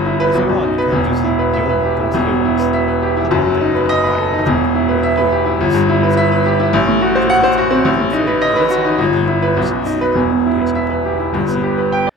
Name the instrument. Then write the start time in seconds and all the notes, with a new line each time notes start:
grand piano
Already playing: G1 G2
0.05 E4
0.20 B4
0.35 B1
0.50 F#2
0.63 D#4
0.78 B4
0.92 E1 E2
1.08 B2
1.24 E4
1.39 B4
1.53 E5
1.69 B4
1.85 G4
2.00 E4
2.14 E1 E2
2.30 B2
2.45 E4
2.59 B4
2.73 E5
2.88 B4
3.02 G4
3.17 E4
3.30 F#1 F#2
3.46 F#3
3.60 D#4
3.75 B4
3.89 D#5
4.04 B4
4.19 A4
4.33 D#4
4.46 E1 E2
4.61 B2
4.75 E4
4.89 B4
5.03 E5
5.17 B4
5.32 G4
5.46 E4
5.61 G1
5.74 G2
5.89 E4
6.03 B4
6.17 E5
6.32 B4
6.46 G4
6.60 E4
6.73 A1
6.87 A2
7.01 F#4
7.15 C5
7.30 F#5
7.44 C5
7.58 F#4
7.71 C4
7.85 A1
7.99 A2
8.13 D#4
8.27 B4
8.42 D#5
8.56 B4
8.70 F#4
8.84 D#4
8.98 G1
9.13 G2
9.28 E4
9.42 B4
9.57 B1
9.71 F#2
9.86 D#4
10.01 B4
10.15 E1 E2
10.30 B2
10.46 E4
10.61 B4
10.75 E5
10.90 B4
11.05 G4
11.20 E4
11.33 G1 G2
11.48 B3
11.63 G4
11.78 B4
11.92 G5